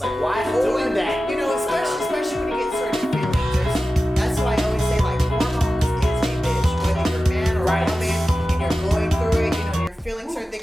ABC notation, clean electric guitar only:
X:1
M:4/4
L:1/16
Q:1/4=146
K:B
V:1 name="Clean electric guitar"
[FB]3 [EG] [DF]6 [EG]2 [DF]2 [EG]2 | [FB]3 [EG] [DF]2 [DF]2 [FA]2 [EG]2 [DF]2 [FA]2 | [FB]3 [EG] [DF]6 [EG]2 [DF]2 [EG]2 | [FB]3 [EG] [DF]2 [DF]2 [FA]2 [EG]2 [DF]2 [FA]2 |
[=GB]3 [EG] [B,F]6 [EG]2 [B,F]2 [EG]2 | [=GB]3 [EG] [B,F]2 [DF]2 [EG]2 [DF]2 [GB]2 [Ac]2 |]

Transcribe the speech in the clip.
Like, why is it doing that? You know, especially Uh-huh. especially when you get certain feelings. There's that's why I always say like hormones is a bitch. Whether you're a man or Right. a woman and you're going through it, you know, you're feeling certain things.